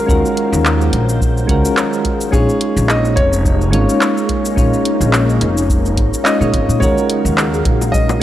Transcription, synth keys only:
0.00 0.06 G#3 medium
0.00 0.07 C#4 medium
0.00 0.08 F4 medium
0.00 0.09 F#4 medium
0.00 0.10 A#4 loud
0.06 1.45 G#3 medium
0.06 1.45 C#4 medium
0.06 1.46 F4 medium
0.06 1.46 F#4 medium
0.06 1.47 A#4 loud
1.47 2.29 G#3 loud
1.47 2.29 C#4 medium
1.47 2.30 F4 medium
1.47 2.31 F#4 medium
1.47 2.31 A#4 loud
2.31 3.69 G#3 loud
2.31 3.70 C#4 medium
2.31 3.70 D#4 medium
2.31 3.71 F4 medium
2.31 3.71 C#5 loud
3.71 4.53 G#3 loud
3.71 4.54 C#4 medium
3.71 4.54 D#4 medium
3.71 4.55 F4 medium
3.71 4.55 C#5 loud
4.55 5.93 G#3 medium
4.55 5.94 C#4 medium
4.55 5.94 D#4 medium
4.55 5.95 F4 medium
4.55 5.95 C#5 loud
6.25 6.37 G#3 medium
6.25 6.37 C#4 medium
6.25 6.37 D#4 medium
6.25 6.38 F4 medium
6.25 6.38 D#5 medium
6.40 6.78 G#3 medium
6.40 6.78 C#4 medium
6.40 6.79 D#4 medium
6.40 6.79 F4 medium
6.40 6.79 C#5 medium
6.80 8.18 G#3 medium
6.80 8.18 C#4 medium
6.80 8.19 F4 medium
6.80 8.19 F#4 medium
6.80 8.20 A#4 loud

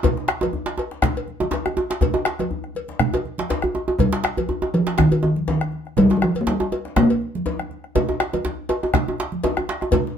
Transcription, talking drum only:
3.99 4.75 G3 medium
4.74 4.98 F3 medium
4.99 5.22 D#3 medium
5.24 5.35 D#3 medium
5.50 6.00 D#3 medium
5.98 6.16 G3 medium
6.17 6.25 G3 medium
6.24 6.42 F3 medium
6.41 6.50 A#3 medium
6.48 6.99 G3 medium
6.97 7.71 A#3 medium

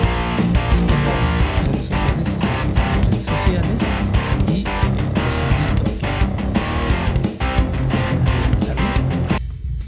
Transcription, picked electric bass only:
0.03 0.35 A#1 medium
0.37 0.53 A#1 medium
0.54 0.70 A#1 loud
0.71 0.87 A#1 medium
0.89 1.04 A#1 loud
1.04 1.37 A#1 medium
1.40 1.56 C1 medium
1.57 1.73 C1 medium
1.92 2.07 G1 medium
2.08 2.24 C1 medium
2.25 2.41 C1 medium
2.42 2.58 C1 medium
2.60 2.76 C1 medium
2.77 2.93 C1 medium
2.94 3.10 C1 medium
3.28 3.44 G1 medium
3.46 3.62 C1 medium
3.64 3.80 C1 medium
3.81 3.97 C1 medium
3.98 4.13 C1 medium
4.14 4.30 C1 medium
4.31 4.48 C1 medium
4.66 4.82 G1 medium
4.82 4.99 C1 medium
5.00 5.16 C1 medium
5.17 5.49 D#1 medium
5.51 5.67 C1 medium
5.69 5.85 C1 medium
6.02 6.19 G1 medium
6.21 6.37 C1 medium
6.38 6.54 C1 medium
6.55 6.87 D#1 medium
6.90 7.06 F1 medium
7.07 7.23 F1 medium
7.42 7.57 C2 medium
7.58 7.74 F1 medium
7.77 7.92 F1 medium
7.94 8.09 F1 medium
8.11 8.26 F1 medium
8.27 8.43 F1 medium
8.45 8.60 F1 medium
8.79 8.95 C2 medium
8.95 9.11 F1 medium
9.13 9.29 F1 medium
9.30 9.38 F1 medium

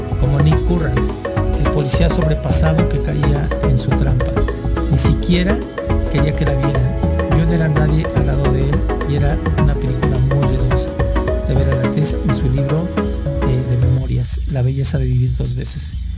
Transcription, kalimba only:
0.24 0.37 D#4 medium
0.24 0.37 B4 medium
0.69 0.78 B3 medium
0.69 0.78 G#4 medium
0.81 0.94 D#4 medium
0.81 0.93 B4 medium
1.25 1.35 E4 medium
1.25 1.34 C#5 medium
1.54 1.63 D#4 medium
1.54 1.63 B4 medium
1.66 1.79 F#4 medium
1.66 1.78 C#5 medium
1.94 2.07 E4 medium
1.94 2.07 C#5 medium
2.23 2.35 F#4 medium
2.23 2.35 D#5 medium
2.51 2.64 E4 medium
2.51 2.63 C#5 medium
2.67 2.77 E4 medium
2.67 2.76 C#5 medium
2.96 3.05 B3 medium
2.96 3.05 G#4 medium
3.07 3.20 D#4 medium
3.07 3.20 B4 medium
3.52 3.62 E4 medium
3.52 3.61 C#5 medium
3.64 3.77 D#4 medium
3.64 3.76 B4 medium
3.92 4.05 E4 medium
3.92 4.05 B4 medium
4.20 4.33 E4 medium
4.20 4.33 C#5 medium
4.37 4.46 B3 medium
4.37 4.46 G#4 medium
4.77 4.90 D#4 medium
4.77 4.90 B4 medium
5.22 5.31 C#4 medium
5.22 5.31 A4 medium
5.33 5.47 D#4 medium
5.33 5.46 B4 medium
5.78 5.88 E4 medium
5.78 5.87 C#5 medium
6.07 6.16 D#4 medium
6.07 6.16 B4 medium
6.18 6.32 E4 medium
6.18 6.31 C#5 medium
6.47 6.60 E4 medium
6.47 6.59 C#5 medium
6.75 6.88 A4 medium
6.75 6.88 E5 medium
7.03 7.16 E4 medium
7.03 7.16 C#5 medium
7.20 7.29 E4 medium
7.20 7.29 C#5 medium
7.48 7.58 B3 medium
7.48 7.57 G#4 medium
7.60 7.73 D#4 medium
7.60 7.73 B4 medium
8.05 8.14 E4 medium
8.05 8.14 C#5 medium
8.17 8.30 D#4 medium
8.17 8.29 B4 medium
8.45 8.58 E4 medium
8.45 8.57 B4 medium
8.73 8.86 D#4 medium
8.73 8.86 B4 medium
8.90 8.99 B3 medium
8.90 8.99 G#4 medium
9.30 9.43 D#4 medium
9.30 9.42 B4 medium
9.75 9.84 B3 medium
9.75 9.84 G#4 medium
9.87 10.00 D#4 medium
9.87 9.99 B4 medium
10.31 10.41 E4 medium
10.31 10.40 C#5 medium
10.60 10.69 D#4 medium
10.60 10.69 B4 medium
10.71 10.84 F#4 medium
10.71 10.84 C#5 medium
11.00 11.13 E4 medium
11.00 11.12 C#5 medium
11.28 11.41 F#4 medium
11.28 11.41 D#5 medium
11.56 11.70 E4 medium
11.56 11.69 C#5 medium
11.73 11.82 E4 medium
11.73 11.82 C#5 medium
12.01 12.11 B3 medium
12.01 12.10 G#4 medium
12.13 12.26 D#4 medium
12.13 12.26 B4 medium
12.58 12.67 E4 medium
12.58 12.67 C#5 medium
12.70 12.83 D#4 medium
12.70 12.82 B4 medium
12.98 13.11 E4 medium
12.98 13.10 B4 medium
13.26 13.39 E4 medium
13.26 13.39 C#5 medium
13.42 13.52 B3 medium
13.42 13.52 G#4 medium
13.83 13.96 D#4 medium
13.83 13.95 B4 medium

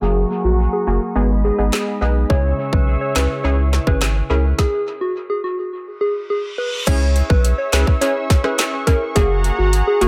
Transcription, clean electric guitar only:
0.00 1.15 F#3 medium
0.00 0.30 G#3 medium
0.00 0.33 G#4 medium
0.30 0.86 A#3 medium
0.59 1.72 G#4 medium
0.87 1.22 A#3 medium
1.16 4.66 G#3 medium
1.44 2.00 D#4 medium
1.73 2.87 G#4 medium
2.01 2.36 D#4 medium
2.30 4.59 C#3 medium
2.59 3.15 C#4 medium
2.87 3.44 G#4 medium
3.16 4.64 C#4 medium
3.44 4.01 G#4 medium
3.73 4.29 E4 medium
4.01 5.14 G#4 medium
4.30 4.64 E4 medium

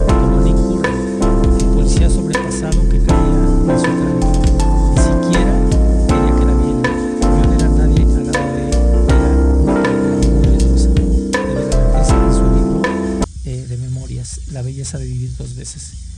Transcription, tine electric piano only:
0.00 0.10 A4 medium
0.00 0.12 A#4 medium
0.00 0.29 C5 medium
0.00 0.11 D5 medium
0.00 0.11 E5 medium
0.07 1.09 G3 loud
0.07 1.09 C4 medium
0.07 1.09 E4 medium
0.07 1.10 F4 medium
0.07 1.10 A4 loud
1.20 2.55 G3 medium
1.20 2.55 C4 medium
1.20 2.56 E4 medium
1.20 2.56 F4 medium
1.20 2.56 A4 medium
3.08 3.60 F3 loud
3.08 3.60 C4 medium
3.08 3.60 D4 medium
3.08 3.61 E4 medium
3.08 3.61 A4 loud
3.68 4.83 F3 medium
3.68 4.83 C4 medium
3.68 4.83 D4 medium
3.68 4.83 E4 medium
3.68 4.84 C5 medium
4.22 4.57 G5 medium
4.59 4.94 A5 medium
4.96 5.34 F3 medium
4.96 5.33 C4 medium
4.96 5.34 D4 medium
4.96 5.35 E4 medium
4.96 5.35 C5 medium
4.96 5.32 E5 medium
5.34 6.01 G3 medium
5.34 6.01 C4 medium
5.34 6.02 D#4 medium
5.34 6.02 F4 medium
5.34 6.02 A4 medium
5.34 5.69 F5 medium
5.72 6.07 D#5 medium
6.09 7.10 A#3 loud
6.09 7.10 C4 medium
6.09 7.10 D4 medium
6.09 7.11 F4 medium
6.09 7.11 A4 loud
7.21 8.56 A#3 medium
7.21 8.56 C4 medium
7.21 8.56 D4 medium
7.21 8.35 F4 medium
7.21 8.35 A4 medium
8.34 8.70 D5 soft
8.34 8.70 F5 medium
8.72 8.93 A#4 medium
8.72 8.93 D5 medium
8.94 9.30 F4 medium
8.94 9.29 A4 medium
9.08 9.60 G3 loud
9.08 9.60 C4 medium
9.08 9.60 D4 medium
9.08 9.61 E4 medium
9.08 9.61 A#4 loud
9.67 10.82 G3 medium
9.67 10.83 C4 medium
9.67 10.83 D4 medium
9.67 10.83 E4 medium
9.67 9.74 A4 medium
9.76 10.87 A#4 loud
11.34 11.55 A4 soft
11.34 11.55 C5 medium
11.56 11.71 A#4 medium
11.56 11.71 D5 medium
11.72 11.93 C5 medium
11.72 11.93 E5 medium
11.94 12.30 E5 medium
11.94 12.29 G5 medium
12.08 13.09 G3 loud
12.08 13.10 C4 medium
12.08 13.10 E4 medium
12.08 13.10 F4 medium
12.08 13.11 A4 loud
13.21 13.24 G3 medium
13.21 13.24 C4 medium

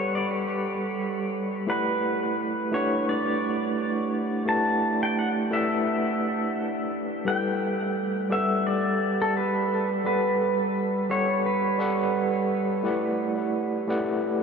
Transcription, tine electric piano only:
0.00 1.70 G3 medium
0.00 1.68 G4 medium
0.00 1.70 A4 medium
0.00 1.69 B4 medium
0.00 1.70 F#5 medium
1.67 2.69 A3 medium
1.67 2.69 E4 medium
1.67 2.69 G4 medium
1.67 2.70 B4 medium
1.67 2.70 D5 medium
1.67 2.70 F#5 medium
2.71 4.43 A3 medium
2.71 4.44 D4 medium
2.71 4.43 E4 medium
2.71 4.44 G4 medium
2.71 4.44 B4 medium
2.71 4.45 F#5 medium
4.46 5.48 A3 medium
4.46 5.48 E4 medium
4.46 5.48 G4 medium
4.46 5.48 B4 medium
4.46 5.49 D5 medium
4.46 5.49 F#5 medium
5.51 7.22 A3 medium
5.51 7.22 E4 medium
5.51 7.23 G4 medium
5.51 7.23 B4 medium
5.51 7.23 D5 medium
5.51 7.24 F#5 medium
7.25 8.27 G3 medium
7.25 8.27 G4 medium
7.25 8.28 A4 medium
7.25 8.28 B4 medium
7.25 8.28 G5 medium
8.30 10.01 G3 medium
8.30 10.02 G4 medium
8.30 10.02 A4 medium
8.30 10.02 B4 medium
8.30 10.03 F#5 medium
10.04 11.06 G3 medium
10.04 11.06 G4 medium
10.04 11.07 A4 medium
10.04 11.07 B4 medium
10.04 11.07 F#5 medium
11.10 11.77 G3 medium
11.10 11.77 G4 medium
11.10 11.77 A4 medium
11.10 11.77 B4 medium
11.10 11.77 F#5 medium
11.78 12.80 G3 medium
11.78 12.80 G4 medium
11.78 12.81 A4 medium
11.78 12.81 B4 medium
11.78 12.82 F#5 loud
12.83 13.85 A3 medium
12.83 13.85 E4 medium
12.83 13.85 G4 medium
12.83 13.86 B4 medium
12.83 13.86 D5 medium
12.83 13.86 F#5 medium
13.87 14.42 A3 medium
13.87 14.42 E4 medium
13.87 14.42 G4 medium
13.87 14.42 B4 medium
13.87 14.42 D5 medium
13.87 14.42 F#5 medium

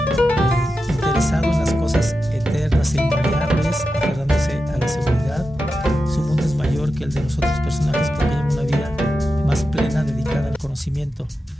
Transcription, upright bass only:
0.00 0.33 D2 loud
0.36 1.11 A1 medium
1.14 1.90 D2 loud
1.94 2.69 A1 loud
2.72 3.47 D2 loud
3.50 4.25 A1 medium
4.29 5.04 D2 loud
5.08 5.82 D2 medium
5.85 6.60 D2 loud
6.64 7.39 D2 medium
7.42 8.17 D2 loud
8.21 8.96 D2 medium
8.99 9.74 D2 loud
9.77 10.52 D2 medium

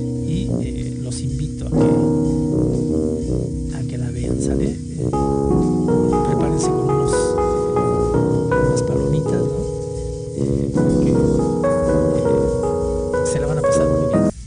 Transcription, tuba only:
0.25 0.34 A#1 soft
0.48 0.60 A#1 medium
1.75 2.06 A#1 medium
2.51 2.82 B1 medium
2.89 3.19 D#2 medium
3.27 3.45 B1 medium
4.01 4.10 B1 soft
4.24 4.39 B1 medium
4.38 4.68 C#2 medium
4.99 5.10 B1 medium
5.12 5.63 C#2 medium
5.87 6.18 B1 medium
6.25 6.44 D#2 medium
7.75 8.06 A#1 medium
8.12 8.43 B1 loud
8.50 8.80 B1 medium
8.88 9.18 C#2 medium
9.25 9.44 B1 medium
10.37 10.68 C#2 medium
10.75 11.56 C#2 loud
11.87 12.18 D#2 medium
12.25 12.44 C#2 medium
13.74 14.05 D#2 medium
14.11 14.30 E2 loud

